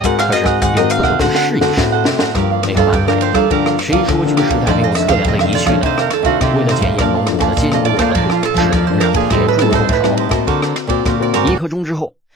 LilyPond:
<<
  \new Staff \with { instrumentName = "Mandolin" } { \time 4/4 \key d \phrygian \tempo 4 = 103 ges''16 f''16 ees''8 ges''16 ees''16 f''8 fis''4 r4 | \key g \minor r1 | r1 | r1 |
r1 | }
  \new Staff \with { instrumentName = "Cavaquinho" } { \time 4/4 \key d \phrygian <ees' aes' c'' ges''>16 <aes' c'' ges''>8 <aes' c'' ges''>16 <ees' aes' c'' ges''>16 <aes' c'' ges''>8 <aes' c'' ges''>16 <d' a' c'' fis''>16 <a' c'' fis''>16 r16 <a' c'' fis''>8 <a' c'' fis''>16 <d' a' c'' fis''>16 <a' c'' fis''>16 | \key g \minor <g' bes' d'' f''>16 <bes' d'' f''>16 r16 <bes' d'' f''>8 <bes' d'' f''>16 <g' bes' d'' f''>16 <bes' d'' f''>16 <g' bes' d'' f''>16 <bes' d'' f''>16 r16 <bes' d'' f''>16 <g' bes' d'' f''>8 <g' bes' d'' f''>16 <bes' d'' f''>16 | <ees' a' c'' f''>16 <a' c'' f''>16 r16 <a' c'' f''>8 <a' c'' f''>16 <ees' a' c'' f''>16 <a' c'' f''>16 <ees' a' c'' f''>16 <a' c'' f''>16 r16 <a' c'' f''>16 <ees' a' c'' f''>8 <ees' a' c'' f''>16 <a' c'' f''>16 | <bes' d'' f'' a''>16 <d'' f'' a''>16 r16 <d'' f'' a''>8 <d'' f'' a''>16 <bes' d'' f'' a''>16 <d'' f'' a''>16 <bes' d'' f'' a''>16 <d'' f'' a''>16 r16 <d'' f'' a''>16 <bes' d'' f'' a''>8 <bes' d'' f'' a''>16 <d'' f'' a''>16 |
<g' c'' ees'' a''>16 <c'' ees'' a''>16 r16 <c'' ees'' a''>8 <c'' ees'' a''>16 <g' c'' ees'' a''>16 <c'' ees'' a''>16 <fis' ais' c'' d''>16 <ais' c'' d''>16 r16 <ais' c'' d''>16 <fis' ais' c'' d''>8 <fis' ais' c'' d''>16 <ais' c'' d''>16 | }
  \new Staff \with { instrumentName = "Resonator guitar played with a steel bar" } { \time 4/4 \key d \phrygian r1 | \key g \minor r8. a'16 g'16 bes'16 c''16 a'16 bes'8 r4. | d''16 ees''16 e''16 f''16 ees''16 f''16 d''16 cis''16 c''16 bes'16 a'16 fis'16 g'4 | r4 r16 ees''16 d''16 c''16 d''16 f'16 a'16 c''16 d''16 c''16 bes'16 aes'16 |
a'16 b'16 a'16 c''16 b'8 r4. r16 d''16 ais'16 fis'16 | }
  \new Staff \with { instrumentName = "Nylon-string guitar" } { \time 4/4 \key d \phrygian << { <c' ges' bes'>16 r16 <c' ges' bes'>8. <c' ges' bes'>8. <a c' fis'>8. <a c' fis'>16 <a c' fis'>4 | \key g \minor <f bes d'>8 <f bes d'>8 r16 <f bes d'>8 <f bes d'>16 <f bes d'>8 r16 <f bes d'>8 <f bes d'>8. | <ees a d'>16 r16 <ees a d'>8. <ees a d'>8 <ees a d'>16 <ees a d'>8. <ees a d'>8 <ees a d'>8. | <f a d'>16 r16 <f a d'>8 r16 <f a d'>8 <f a d'>16 <f a d'>8. <f a d'>8 <f a d'>8. |
<g c' ees'>8 <g c' ees'>8 r16 <g c' ees'>8 <bes c' fis'>4 <ais c' fis'>8 <ais c' fis'>8. | } \\ { aes4 ees4 d4 a,4 | g,4 d4 g,4 d4 | f,4 c4 f,4 c4 | bes,4 f,4 bes,4 f,4 |
a,4 a,4 d4 d4 | } >> }
  \new Staff \with { instrumentName = "Nylon-string guitar" } { \clef bass \time 4/4 \key d \phrygian aes,8 r16 aes,16 aes,8. c16 d8. d16 a,8 c16 a,16 | \key g \minor g,8. g,16 g,8. g16 d8 r16 d16 d8. d16 | f,8. f,16 f,8. f16 c8 r16 c16 c8. a,16 | bes,8. bes,16 bes,8. bes16 f8 r16 f16 f8. bes,16 |
a,8. a,16 a,8. a,16 d8 r16 ais,16 ais,8 aes,8 | }
  \new DrumStaff \with { instrumentName = "Drums" } \drummode { \time 4/4 <hh bd>16 <hh ss>16 hh16 <hh bd ss>16 <hh bd>16 <hh ss>16 hh16 <bd ss>16 <bd sn>16 sn8 sn16 <bd sn>8 sn16 sn16 | <bd cymr ss>8 <cymr ss>16 <bd cymr ss>16 <bd cymr>16 ss16 cymr16 <bd cymr ss>16 <bd cymr>16 ss16 <cymr ss>16 <bd cymr>16 <bd cymr ss>8 <cymr ss>16 <bd cymr>16 | <bd cymr ss>8 <cymr ss>16 <bd cymr ss>16 <bd cymr>16 ss16 cymr16 <bd cymr ss>16 <bd cymr>16 ss16 <cymr ss>16 <bd cymr>16 <bd cymr ss>8 <cymr ss>16 <bd cymr>16 | <bd cymr ss>8 <cymr ss>16 <bd cymr ss>16 <bd cymr>16 ss16 cymr16 <bd cymr ss>16 <bd cymr>16 ss16 <cymr ss>16 <bd cymr>16 <bd cymr ss>8 <cymr ss>16 <bd cymr>16 |
<bd cymr ss>8 <cymr ss>16 <bd cymr ss>16 <bd cymr>16 ss16 cymr16 <bd cymr ss>16 <bd cymr>16 ss16 <cymr ss>16 <bd cymr>16 <bd cymr ss>8 <cymr ss>16 <bd cymr>16 | }
>>